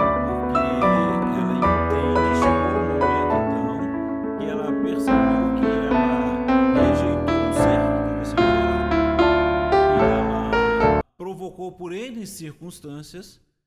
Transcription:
0.00 1.59 D2 medium
0.00 0.51 D5 medium
0.00 0.51 B5 medium
0.00 0.54 D6 medium
0.16 0.37 B3 soft
0.28 0.50 F#4 soft
0.43 0.64 B3 soft
0.55 0.78 F#4 medium
0.55 0.81 E5 medium
0.55 0.82 E6 loud
0.70 0.91 B3 medium
0.82 1.05 F#3 medium
0.82 1.59 D5 medium
0.82 1.59 B5 medium
0.82 1.61 D6 loud
0.95 1.09 E3 soft
1.09 1.31 F#3 medium
1.22 1.44 B3 medium
1.37 1.58 F#3 medium
1.50 1.63 B3 soft
1.62 2.43 E2 medium
1.62 2.13 D5 medium
1.62 2.13 B5 medium
1.62 2.17 D6 loud
1.76 1.98 B3 medium
1.90 2.12 G#4 medium
2.03 2.25 B3 medium
2.15 2.39 E4 medium
2.15 2.42 B4 medium
2.15 2.44 B5 loud
2.31 2.45 B3 medium
2.42 3.29 E2 medium
2.42 2.97 C#5 medium
2.42 2.97 G#5 medium
2.42 3.00 C#6 loud
2.59 2.82 D4 soft
2.75 2.97 G#4 medium
2.89 3.11 D4 medium
3.01 3.26 F#4 medium
3.01 3.30 B4 medium
3.01 3.31 B5 medium
3.18 3.32 D4 medium
3.30 5.08 A2 medium
3.30 4.18 A4 medium
3.30 4.18 E5 medium
3.30 4.21 A5 medium
3.47 3.71 C#4 soft
3.63 3.87 A3 soft
3.79 4.02 C#4 soft
3.94 4.17 E4 soft
4.09 4.32 C#4 soft
4.23 4.46 A3 medium
4.38 4.52 G#3 soft
4.53 4.76 A3 soft
4.67 4.91 C#4 medium
4.83 5.06 A3 soft
4.96 5.11 C#4 soft
5.07 6.74 A1 medium
5.07 6.74 A2 medium
5.07 5.65 C4 loud
5.63 5.93 A3 loud
5.91 6.49 B3 loud
5.91 6.73 A4 medium
5.91 6.74 E5 medium
5.91 6.74 A5 medium
6.48 6.77 C4 loud
6.75 7.57 E1 medium
6.75 7.57 E2 medium
6.75 7.31 D4 loud
6.75 7.55 B4 soft
6.75 7.56 E5 soft
6.75 7.56 G#5 soft
7.28 7.57 E4 loud
7.56 8.38 A1 medium
7.56 8.38 A2 medium
7.56 8.39 D4 loud
7.56 8.37 C5 medium
7.56 8.37 E5 medium
7.56 8.37 A5 medium
8.37 9.97 D1 medium
8.37 9.97 D2 medium
8.37 8.93 F4 loud
8.91 9.20 E4 loud
9.19 9.73 F4 loud
9.19 9.97 D5 medium
9.19 9.97 F5 medium
9.19 9.98 A5 medium
9.72 10.00 G4 loud
9.96 10.76 A2 medium
9.96 10.54 A4 loud
10.01 10.79 A1 medium
10.01 10.78 C#5 medium
10.01 10.78 G5 medium
10.01 10.78 A5 soft
10.53 10.80 A#4 loud
10.80 11.01 D1 medium
10.80 11.01 D2 medium
10.80 11.01 A4 loud
10.80 11.01 D5 medium
10.80 11.01 F5 medium
10.80 11.01 A5 medium

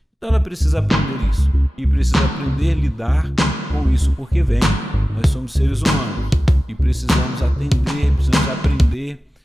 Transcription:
0.30 0.42 C#2 loud
0.60 0.73 C#2 medium
0.76 0.89 G#1 medium
0.91 1.04 G#1 loud
0.91 snare loud
1.22 1.35 G#1 medium
1.38 1.50 C#2 medium
1.53 1.66 C#2 loud
1.84 1.97 C#2 medium
2.00 2.12 B1 medium
2.15 2.28 C#2 loud
2.15 snare loud
2.46 2.59 C#2 medium
2.61 2.74 C#2 medium
2.77 2.89 C#2 medium
3.08 3.20 C#2 medium
3.23 3.36 C#2 medium
3.38 3.51 C#2 loud
3.38 snare loud
3.70 3.82 C#2 medium
3.85 3.98 C#2 medium
4.01 4.13 C#2 loud
4.32 4.44 C#2 medium
4.47 4.60 G#1 medium
4.62 4.75 G#1 medium
4.62 snare loud
4.93 5.06 G#1 medium
5.09 5.22 G#1 medium
5.24 5.37 C#2 loud
5.24 kick loud
5.55 5.68 C#2 medium
5.71 5.83 G#1 medium
5.86 5.99 G#1 loud
5.86 snare loud
6.17 6.30 G#1 medium
6.32 6.45 C#2 medium
6.32 kick loud
6.48 6.61 C#2 medium
6.48 kick loud
6.79 6.92 C#2 medium
6.94 7.07 B1 medium
7.10 7.22 C#2 loud
7.10 snare loud
7.41 7.53 C#2 medium
7.56 7.69 C#2 medium
7.72 7.84 C#2 medium
7.72 kick loud
7.87 snare soft
8.03 8.15 C#2 medium
8.18 8.31 C#2 medium
8.33 8.46 C#2 loud
8.33 snare loud
8.64 8.77 C#2 medium
8.64 kick medium
8.80 8.93 C#2 medium
8.80 kick loud

